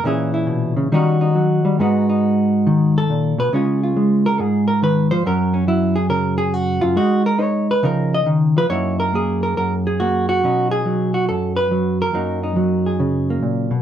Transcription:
0.04 0.90 A#2 medium
0.04 0.92 E3 medium
0.04 0.91 C#4 medium
0.04 0.33 E4 medium
0.04 0.91 G#4 medium
0.34 0.90 E4 medium
0.47 0.76 B2 medium
0.76 0.91 C#3 medium
0.92 1.78 D#3 medium
0.92 1.35 G3 medium
0.92 1.79 C#4 medium
0.92 1.21 D#4 medium
0.92 1.80 F#4 medium
1.21 1.81 D#4 medium
1.35 1.64 F#3 medium
1.65 1.80 G3 medium
1.79 3.09 G#2 medium
1.79 3.01 G#3 soft
1.79 3.52 B3 medium
1.79 2.09 D#4 medium
1.79 2.97 F#4 soft
2.09 3.55 D#4 medium
2.67 3.38 D#3 medium
2.98 3.39 A4 medium
3.10 3.39 A#2 medium
3.38 3.52 B2 medium
3.38 3.53 B4 loud
3.53 4.39 C#3 medium
3.53 3.96 G#3 medium
3.53 5.23 C#4 medium
3.53 3.82 F4 medium
3.53 4.26 G#4 soft
3.83 5.23 F4 medium
3.96 5.10 G#3 medium
4.26 4.40 A#4 loud
4.39 5.23 G#2 medium
4.39 4.67 G#4 medium
4.68 4.82 A#4 medium
4.82 5.11 D#3 medium
4.82 5.11 B4 loud
5.11 5.25 F3 medium
5.11 5.24 C5 loud
5.26 6.82 F#2 medium
5.26 5.66 F#3 medium
5.26 5.52 C#4 medium
5.26 5.54 A#4 medium
5.54 5.67 C#4 medium
5.68 6.94 F#3 medium
5.68 5.96 E4 medium
5.96 6.09 G#4 medium
6.09 6.94 C#3 medium
6.09 6.37 A#4 loud
6.38 6.54 G#4 loud
6.54 6.82 F#4 medium
6.81 6.96 F#2 medium
6.81 6.96 F4 medium
6.96 7.81 G#3 medium
6.96 7.37 D#4 medium
6.96 7.25 F#4 medium
7.26 7.42 A#4 loud
7.39 7.81 D#4 medium
7.39 7.70 C#5 loud
7.71 7.84 B4 loud
7.83 8.69 C#3 medium
7.83 8.26 F3 medium
7.83 8.69 D#4 medium
7.83 8.14 A#4 medium
8.14 8.28 D#5 loud
8.26 8.56 D#3 medium
8.57 8.70 F3 medium
8.57 8.66 B4 loud
8.69 9.57 F#2 medium
8.69 9.12 A#3 soft
8.69 10.44 D#4 soft
8.69 9.15 E4 soft
8.69 8.99 C#5 medium
9.00 9.42 A#4 medium
9.13 9.99 A#3 medium
9.13 9.86 G#4 medium
9.43 9.56 A#4 medium
9.57 10.44 F#2 medium
9.57 9.73 A#4 medium
9.87 10.44 G#4 medium
10.00 10.42 A#3 medium
10.00 10.28 F#4 medium
10.29 10.71 F#4 medium
10.43 11.29 B2 medium
10.43 10.85 F#3 soft
10.43 12.14 C#4 soft
10.43 12.13 D#4 soft
10.71 11.14 G#4 medium
10.85 11.70 F#3 medium
11.14 11.28 F#4 medium
11.29 12.12 F#2 medium
11.29 11.56 A4 medium
11.56 12.00 B4 medium
11.71 12.12 F#3 medium
12.02 12.86 A#4 medium
12.13 13.42 F#2 medium
12.13 12.55 F#3 soft
12.13 13.29 A#3 soft
12.13 12.42 D#4 medium
12.43 13.81 D#4 soft
12.56 13.81 F#3 medium
12.86 13.81 G#4 soft
13.00 13.70 C#3 medium
13.30 13.81 A#3 soft
13.42 13.71 A#2 medium
13.71 13.81 B2 medium

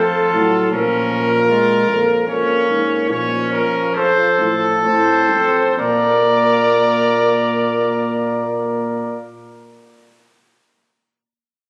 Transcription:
0.00 0.32 F2 loud
0.00 0.34 F3 medium
0.00 0.70 F4 medium
0.00 0.71 A4 medium
0.34 0.71 A2 medium
0.34 0.71 F#3 medium
0.71 1.86 A#2 loud
0.71 1.47 F3 medium
0.71 1.32 C#4 medium
0.71 2.25 A#4 medium
1.49 1.90 G#3 medium
1.49 1.99 F4 medium
1.88 2.27 F2 medium
1.88 2.28 A#3 medium
2.27 2.68 F2 medium
2.27 3.09 A#3 medium
2.27 3.06 C#4 medium
2.27 3.09 C#5 medium
2.69 3.12 G#2 medium
3.10 3.65 A#2 medium
3.10 4.81 F3 medium
3.10 3.97 C#4 medium
3.10 3.52 C#5 medium
3.53 3.95 A#4 medium
3.95 4.41 F2 medium
3.95 5.78 A4 loud
3.95 4.52 C5 medium
4.39 4.84 A2 medium
4.85 5.32 A2 medium
4.85 5.77 C4 medium
4.85 5.75 C5 medium
5.31 5.78 F2 medium
5.78 9.25 A#2 medium
5.78 9.25 A#3 medium
5.78 9.25 A#4 medium
5.78 9.25 D5 medium

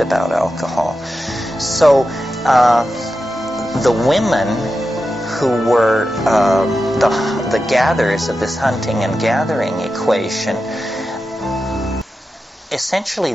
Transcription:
0.00 0.38 E2 medium
0.00 1.08 E2 soft
0.00 0.45 E3 soft
0.00 0.25 A3 soft
0.00 0.39 C4 soft
0.00 0.42 C4 soft
0.00 0.42 E4 soft
0.00 0.41 E5 soft
0.00 0.38 A5 soft
0.41 1.26 E2 soft
0.41 1.07 B3 soft
0.41 1.08 E5 soft
0.41 1.08 G#5 soft
0.84 1.24 E4 soft
0.84 1.24 B4 soft
1.27 3.73 A1 soft
1.27 6.15 A2 soft
1.27 2.52 A2 soft
1.27 2.08 C4 soft
1.27 2.57 A4 medium
1.27 1.68 E5 soft
1.27 2.09 A5 soft
1.69 2.38 E2 soft
1.69 2.94 E5 soft
2.11 2.79 A3 soft
2.11 2.96 D4 soft
2.11 2.55 B5 soft
2.54 3.21 E4 soft
2.54 3.00 C5 medium
2.54 2.94 C6 soft
2.95 3.76 C4 soft
2.95 3.61 C5 soft
2.95 3.81 E5 medium
2.95 3.78 G5 soft
2.95 3.76 C6 soft
3.36 3.77 E4 soft
3.74 6.14 A1 medium
3.74 4.59 F5 soft
3.74 5.37 A5 soft
3.79 5.38 D4 soft
3.79 4.63 D5 medium
4.17 4.83 A2 soft
4.57 5.23 A3 soft
4.57 5.01 C5 medium
4.63 5.41 E5 soft
4.97 5.62 F4 soft
5.02 5.39 B4 medium
5.38 5.78 D4 medium
5.38 6.20 A4 medium
5.38 6.02 D5 medium
5.38 6.18 D5 medium
5.38 6.17 A5 soft
5.77 6.17 C4 medium
5.77 6.18 F4 soft
6.17 6.96 A1 medium
6.17 6.97 A2 medium
6.17 6.97 C4 medium
6.17 7.41 G4 medium
6.17 7.00 E5 medium
6.17 6.59 C6 medium
6.57 6.94 E4 soft
6.57 6.94 C5 soft
6.57 6.96 B5 medium
6.97 7.78 D2 medium
6.97 7.80 D2 medium
6.97 8.66 B3 medium
6.97 8.63 B5 medium
7.01 7.41 F5 medium
7.37 7.76 F4 soft
7.37 7.82 F4 medium
7.37 7.77 B4 soft
7.37 7.82 G5 medium
7.80 8.63 E2 medium
7.80 8.65 E2 soft
7.80 8.23 E4 medium
7.80 8.65 G#5 soft
8.22 8.62 G#4 soft
8.22 8.52 G#4 medium
8.22 8.62 B4 soft
8.65 11.38 A2 soft
8.65 11.20 A2 soft
8.65 9.97 A2 medium
8.65 11.15 C4 soft
8.65 10.43 A4 medium
8.65 11.15 A5 soft
8.69 11.17 E5 soft
9.10 9.81 E3 soft
9.54 10.28 A3 soft
9.99 10.47 A4 soft
10.46 11.45 E4 soft
10.46 10.91 A4 soft
10.46 11.23 C5 soft
10.46 11.38 E5 soft
10.92 11.42 A4 soft
11.39 12.02 C2 medium
11.39 12.02 C2 soft
11.39 12.02 C3 soft
11.39 12.02 G3 soft
11.39 12.02 E4 soft
11.39 12.02 G4 soft
11.39 12.02 A5 medium
11.43 12.02 C4 soft
11.43 12.02 E4 soft
11.43 12.02 A4 medium
11.43 12.02 C5 soft
11.43 12.02 E5 soft
11.72 12.02 G2 soft

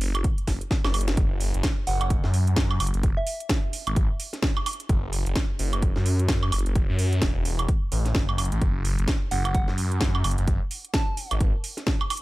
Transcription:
0.00 0.23 F#1 loud
0.00 open hi-hat loud
0.15 closed hi-hat medium
0.15 high woodblock medium
0.24 kick loud
0.24 closed hi-hat medium
0.38 closed hi-hat soft
0.47 0.59 F#1 loud
0.47 kick medium
0.47 snare medium
0.47 open hi-hat loud
0.61 closed hi-hat medium
0.71 kick loud
0.71 snare medium
0.85 1.16 F#1 loud
0.85 snare medium
0.85 high woodblock medium
0.94 open hi-hat loud
0.94 high woodblock medium
1.01 closed hi-hat medium
1.08 snare medium
1.08 closed hi-hat medium
1.17 1.52 F#1 loud
1.17 kick loud
1.17 closed hi-hat medium
1.40 open hi-hat loud
1.54 1.62 F#1 medium
1.54 closed hi-hat medium
1.63 kick loud
1.63 snare loud
1.63 closed hi-hat medium
1.87 2.22 F#1 loud
1.87 1.96 F#5 medium
1.87 open hi-hat loud
2.01 2.07 F#5 medium
2.01 closed hi-hat medium
2.01 high woodblock medium
2.10 kick loud
2.10 closed hi-hat medium
2.24 2.55 F#2 loud
2.24 snare soft
2.34 open hi-hat loud
2.47 closed hi-hat medium
2.56 2.79 F#2 loud
2.56 kick loud
2.56 snare loud
2.71 high woodblock medium
2.80 2.92 F#1 loud
2.80 open hi-hat loud
2.80 high woodblock medium
2.87 closed hi-hat medium
2.94 3.15 F#1 loud
2.94 closed hi-hat medium
3.03 kick loud
3.03 closed hi-hat medium
3.17 3.64 E5 medium
3.27 open hi-hat loud
3.40 closed hi-hat medium
3.49 kick loud
3.49 snare loud
3.49 closed hi-hat medium
3.73 open hi-hat loud
3.87 4.08 G#1 loud
3.87 closed hi-hat medium
3.87 high woodblock medium
3.96 kick loud
3.96 closed hi-hat medium
4.20 open hi-hat loud
4.33 snare soft
4.33 closed hi-hat medium
4.43 kick loud
4.43 snare loud
4.57 high woodblock medium
4.66 open hi-hat loud
4.66 high woodblock medium
4.73 closed hi-hat medium
4.80 closed hi-hat medium
4.89 5.24 F#1 loud
4.89 kick loud
4.89 closed hi-hat medium
5.13 open hi-hat loud
5.26 5.34 F#1 loud
5.26 closed hi-hat medium
5.36 kick loud
5.36 snare loud
5.36 closed hi-hat medium
5.59 5.94 F#1 medium
5.59 open hi-hat loud
5.73 closed hi-hat medium
5.73 high woodblock medium
5.82 kick loud
5.82 closed hi-hat medium
5.96 6.27 F#2 loud
5.96 snare soft
6.06 open hi-hat loud
6.19 closed hi-hat medium
6.28 6.51 F#2 loud
6.28 kick loud
6.28 snare loud
6.43 high woodblock medium
6.52 6.64 F#1 loud
6.52 open hi-hat loud
6.52 high woodblock medium
6.59 closed hi-hat medium
6.66 6.87 F#1 loud
6.66 closed hi-hat medium
6.75 kick loud
6.75 closed hi-hat medium
6.89 7.20 F#2 loud
6.99 open hi-hat loud
7.13 closed hi-hat medium
7.22 7.67 E1 loud
7.22 kick loud
7.22 snare loud
7.22 closed hi-hat medium
7.45 open hi-hat loud
7.59 closed hi-hat medium
7.59 high woodblock medium
7.68 kick loud
7.68 closed hi-hat medium
7.92 8.13 A1 loud
7.92 open hi-hat loud
8.05 snare soft
8.05 closed hi-hat medium
8.15 8.27 F#1 loud
8.15 kick loud
8.15 snare loud
8.29 8.50 F#1 loud
8.29 high woodblock medium
8.38 open hi-hat loud
8.38 high woodblock medium
8.45 closed hi-hat medium
8.52 8.60 A1 loud
8.52 closed hi-hat medium
8.62 8.96 F#1 medium
8.62 kick loud
8.62 closed hi-hat medium
8.85 open hi-hat loud
8.99 9.06 F#1 loud
8.99 closed hi-hat soft
9.08 kick loud
9.08 snare loud
9.08 closed hi-hat medium
9.31 9.66 F#1 medium
9.31 9.40 F#5 medium
9.31 open hi-hat loud
9.45 9.51 F#5 medium
9.45 closed hi-hat soft
9.45 high woodblock medium
9.54 9.73 F#5 medium
9.54 kick loud
9.54 closed hi-hat medium
9.68 10.00 F#2 loud
9.68 snare soft
9.78 open hi-hat loud
9.92 closed hi-hat medium
10.01 10.23 F#2 loud
10.01 kick loud
10.01 snare loud
10.15 high woodblock medium
10.24 10.36 F#1 loud
10.24 open hi-hat loud
10.24 high woodblock medium
10.31 closed hi-hat medium
10.38 10.59 F#1 loud
10.38 closed hi-hat medium
10.48 kick loud
10.48 closed hi-hat medium
10.71 open hi-hat loud
10.85 closed hi-hat medium
10.94 11.31 A5 medium
10.94 kick loud
10.94 snare loud
10.94 closed hi-hat medium
11.17 open hi-hat loud
11.31 11.52 G#1 medium
11.31 closed hi-hat medium
11.31 high woodblock medium
11.41 kick loud
11.41 closed hi-hat medium
11.64 open hi-hat loud
11.77 snare soft
11.77 closed hi-hat medium
11.87 kick loud
11.87 snare loud
12.01 high woodblock medium
12.10 open hi-hat loud
12.10 high woodblock medium
12.17 closed hi-hat medium

